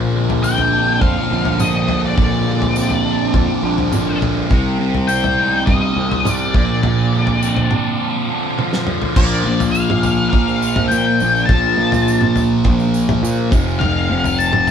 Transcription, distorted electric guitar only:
Already playing: A#2 F3 D4
0.14 D3
0.43 C4
0.72 D4
1.02 F3
1.31 D3
1.60 F3
1.88 D3
2.17 A#2
2.48 D3
2.76 C4
3.05 D4
3.33 F3
3.63 D3
3.91 F3
4.21 D3
4.49 C3
4.79 C3
5.08 C4
5.38 D#4
5.68 G3
5.96 C3
6.25 G3
6.54 A#2
6.83 A#2
7.12 D3
7.41 C4
7.70 D4
7.99 F3
8.29 D3
8.58 F3
8.88 D3
9.16 A#2 F3 A#3
11.48 A#2 F3 A#3
13.51 F2 C3 F3

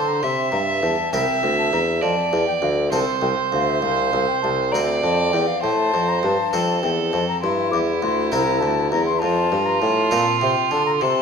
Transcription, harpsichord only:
Already playing: D3
0.23 C3
0.52 G2
0.83 E2
1.13 C2 C4 E4 A#4
1.43 D2
1.73 E2
2.03 F2
2.33 E2
2.62 D2
2.92 C2 C4 F4 A4
3.22 C2
3.52 D2
3.82 C2
4.13 C2
4.44 C2
4.74 D2 C4 F4 A4
5.04 F2
5.33 E2
5.64 A2
5.94 F2
6.23 G2
6.53 F2 C4 F4 A4
6.83 E2
7.13 F2
7.44 G2
7.73 E2
8.02 D2
8.32 C2 C4 E4 A#4
8.63 D2
8.92 E2
9.22 F2
9.52 G2
9.82 A2
10.11 A#2 C4 F4 A4
10.41 C3
10.71 D3
11.01 C3

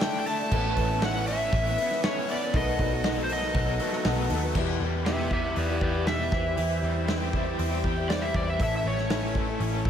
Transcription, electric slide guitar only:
0.03 G5
0.20 G5
0.27 A5
1.04 F#5
1.28 E5
2.05 C#5
2.32 D5
2.57 D#5
3.24 C5
3.33 D#5
5.06 G4 E5
5.33 G4 E5
5.58 B4 D5
5.83 B4 D5
6.08 E5
8.09 D5
8.22 E5
8.36 D5
8.50 E5
8.63 E5
8.76 E5
8.87 C#5

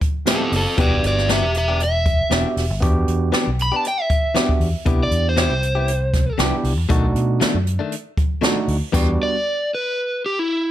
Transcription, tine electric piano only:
0.26 B3 C4 E4 G4
0.77 B3 D4 F#4 G4
2.30 B3 D4 F#4 G4
2.81 B3 D4 F#4 G4
4.34 B3 D4 F#4 G4
4.85 B3 D4 E4 G4
6.38 B3 D4 E4 G4
6.89 A3 D4 D#4 F#4
8.42 A3 D4 D#4 F#4
8.93 G3 B3 D4 F#4

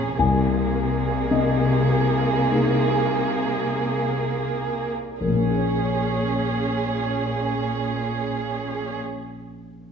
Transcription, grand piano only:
Already playing: A#1 A#3 C#4 G#4 G#5 A#5
0.19 C2 G#5
1.31 C3 D#5
2.51 A#3 D#4 G#4
5.21 A#1 A#4
5.28 A#2
5.35 A#3
5.42 C#4
5.49 G#4
5.56 C#5

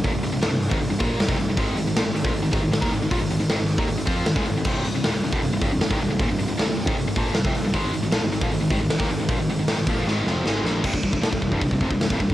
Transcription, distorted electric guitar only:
0.04 D#2 A#2
0.13 C2 G2
0.23 C2 G2
0.32 C2 G2
0.41 C2 G2
0.50 C2 G2
0.69 G#2 D#3
0.80 C2 G2
0.90 C2 G2
0.98 A#2 F3 A#3
1.18 C2 G2
1.28 F2 C3
1.39 C2 G2
1.50 C2 G2
1.57 G#2 D#3 G#3
1.78 G#2 D#3
1.87 G#2 D#3
1.96 A#2 F3
2.05 G#2 D#3
2.15 G#2 D#3
2.24 A#2 F3
2.34 G#2 D#3
2.42 G#2 D#3
2.51 G#2 D#3
2.62 G#2 D#3
2.71 G#2 D#3
2.81 D#3 A#3
2.91 G#2 D#3
3.02 G#2 D#3
3.10 A#2 F3
3.21 G#2 D#3
3.30 G#2 D#3
3.39 G#2 D#3
3.50 G#2 D#3
3.59 G#2 D#3
3.79 D#3 A#3
3.88 G#2 D#3
3.98 G#2 D#3
4.06 F3 C4 F4
4.26 G#2 D#3
4.36 C#3 G#3
4.46 G#2 D#3
4.57 G#2 D#3
4.66 C2 G2 C3
4.86 C2 G2
4.95 C2 G2
5.04 D#2 A#2
5.13 C2 G2
5.23 C2 G2
5.33 D2 A2
5.43 C2 G2
5.53 C2 G2
5.62 C2 G2
5.72 C2 G2
5.81 C2 G2
5.90 G#2 D#3
6.01 C2 G2
6.10 C2 G2
6.20 D#2 A#2
6.30 C2 G2
6.38 C2 G2
6.48 C2 G2
6.57 C2 G2
6.67 C2 G2
6.87 G#2 D#3
6.98 C2 G2
7.07 C2 G2
7.17 A#2 F3 A#3
7.36 C2 G2
7.46 F2 C3
7.57 C2 G2
7.65 C2 G2
7.74 G#2 D#3 G#3
7.92 G#2 D#3
8.03 G#2 D#3
8.11 A#2 F3
8.23 G#2 D#3
8.32 G#2 D#3
8.42 A#2 F3
8.53 G#2 D#3
8.60 G#2 D#3
8.71 G#2 D#3
8.81 G#2 D#3
8.90 G#2 D#3
8.99 D#3 A#3
9.10 G#2 D#3
9.20 G#2 D#3
9.29 A#2 F3
9.39 G#2 D#3
9.50 G#2 D#3
9.59 G#2 D#3
9.68 G#2 D#3
9.78 G#2 D#3
9.88 A#2 F3
9.99 A#2 F3
10.08 G#2 D#3 G#3
10.27 F2 C3 F3
10.45 G#2 D#3 G#3
10.64 A#2 F3 A#3
10.84 C2 G2
10.93 C2 G2
11.03 C2 G2
11.12 C2 G2
11.21 A#2 F3
11.31 C2 G2
11.42 C2 G2
11.52 C2 G2
11.63 C2 G2
11.73 C2 G2
11.81 F2 C3
11.92 C2 G2
12.03 C2 G2
12.11 C2 G2
12.20 C2 G2

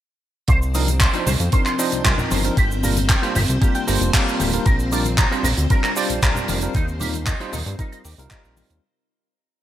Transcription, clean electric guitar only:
0.49 C5
0.75 D#5
1.01 C6
1.14 C5
1.27 C5
1.53 C5
1.66 C6
1.79 D#5
2.05 C6
2.31 C5
2.57 G4
2.83 A#4
3.09 G5
3.22 G4
3.35 G4
3.61 G4
3.75 G5
3.87 A#4
4.14 G5
4.40 G4
4.65 A#4
4.92 D5
5.18 A#5
5.32 A#4
5.44 A#4
5.71 A#4
5.84 A#5
5.97 D5
6.23 A#5
6.49 A#4
6.75 D#4
7.00 G4
7.26 D#5
7.40 D#4
7.53 D#4
7.79 D#4
7.92 D#5
8.05 G4
8.31 D#5
8.57 D#4

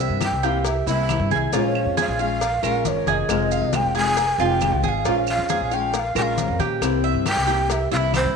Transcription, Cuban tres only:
0.00 E5
0.43 G4
0.87 E4
1.31 G#4
1.53 F4
1.97 G#4
2.19 F5
2.63 A#4
3.08 G#4
3.52 F5
3.95 G#4
4.40 F4
4.84 G#4
5.06 F4
5.50 G#4
5.71 F5
6.16 A#4
6.60 G4
7.04 E5
7.47 G4
7.92 E4

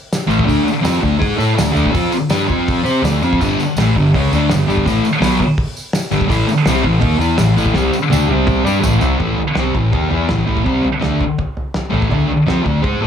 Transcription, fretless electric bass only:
0.28 A1
0.48 D2
0.64 muted fretless electric bass stroke
0.84 F2
1.03 D2
1.22 G#2
1.38 A2
1.57 D2
1.76 D2
1.94 F2
2.11 muted fretless electric bass stroke
2.30 G2
2.49 F2
2.84 C3
3.02 D2
3.22 F2
3.41 G1
3.76 A1
3.95 G1
4.14 C#2
4.32 D2
4.50 G1
4.68 G1
4.86 A1
5.20 B1
6.11 G1
6.30 A1
6.66 C2
6.84 A1
7.02 D#2
7.18 E2
7.38 A1
7.57 A1
7.74 C2
7.94 muted fretless electric bass stroke
8.12 D2
8.30 C2
8.66 G2
8.85 A1
9.01 C2
9.20 A1
9.55 C2
9.75 A1
9.92 D#2
10.11 E2
10.29 A1
10.46 A1
10.66 C2
11.02 D2
11.92 A1
12.11 D2
12.46 F2
12.65 D2
12.84 G#2
13.00 A2

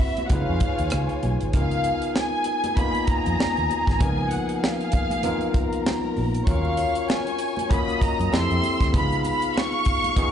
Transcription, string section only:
Already playing: F#4 E5 B5
0.30 F4 C#5 G#5
1.55 G#4 G#5
5.55 A#4 A#5
6.47 C#5 C#6
7.70 D#5 D#6
8.32 E5 E6
8.94 F5 F6

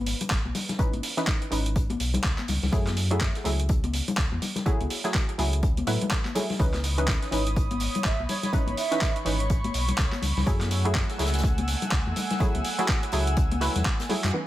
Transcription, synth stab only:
Already playing: E3 C#4 D#4 B4
0.79 E3 C#4 D#4 B4
1.17 E3 C#4 D#4 B4
1.51 E3 C#4 D#4 B4
2.72 F#3 A3 E4 G#4
3.11 F#3 A3 E4 G#4
3.44 F#3 A3 E4 G#4
4.66 F#3 A3 E4 G#4
5.04 F#3 A3 E4 G#4
5.38 F#3 A3 E4 G#4
5.87 F#3 A3 E4 B4
6.35 F#3 A3 E4 G#4
6.59 E3 C#4 D#4 B4
6.98 E3 C#4 D#4 B4
7.31 E3 C#4 D#4 B4
8.53 E3 C#4 D#4 B4
8.91 E3 C#4 D#4 B4
9.25 E3 C#4 D#4 B4
10.46 F#3 A3 E4 G#4
10.85 F#3 A3 E4 G#4
11.18 F#3 A3 E4 G#4
12.40 F#3 A3 E4 G#4
12.78 F#3 A3 E4 G#4
13.12 F#3 A3 E4 G#4
13.61 F#3 A3 E4 B4
14.09 F#3 A3 E4 G#4
14.33 E3 C#4 D#4 B4

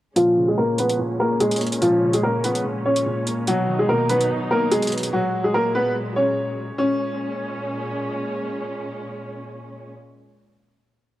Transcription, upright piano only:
0.16 F3 F4
0.48 G#3 G#4
0.58 A#3 A#4
0.79 B3 B4
1.20 A#3 A#4
1.40 G#3 G#4
1.82 F3 F4
2.14 G#3 G#4
2.23 A#3 A#4
2.44 B3 B4
2.85 C#4 C#5
3.47 F#3 F#4
3.79 G#3 G#4
3.89 A#3 A#4
4.09 B3 B4
4.51 A#3 A#4
4.72 G#3 G#4
5.13 F#3 F#4
5.44 G#3 G#4
5.54 A#3 A#4
5.75 B3 B4
6.16 C#4 C#5
6.78 C#4

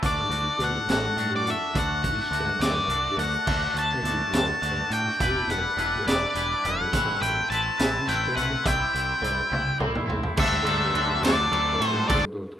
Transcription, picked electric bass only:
0.03 D2
0.29 D2
0.59 D2
0.88 A1
1.16 A2
1.75 D2
2.31 D2
2.59 D2
2.88 C2
3.17 D2
3.47 D2
3.74 D2
4.03 D2
4.33 D2
4.62 D2
4.90 A2
5.20 E1
5.48 E1
5.77 E1
6.06 E1
6.35 E1
6.65 E1
6.93 A1
7.21 A1
7.50 A1
7.79 A1
8.08 A1
8.37 B1
8.65 C2
8.94 C2
9.22 C2
9.52 C2
9.80 C2
10.09 C2
10.38 D2
10.64 D2
10.94 D2
11.22 D2
11.52 D2
11.80 A2
12.10 D2

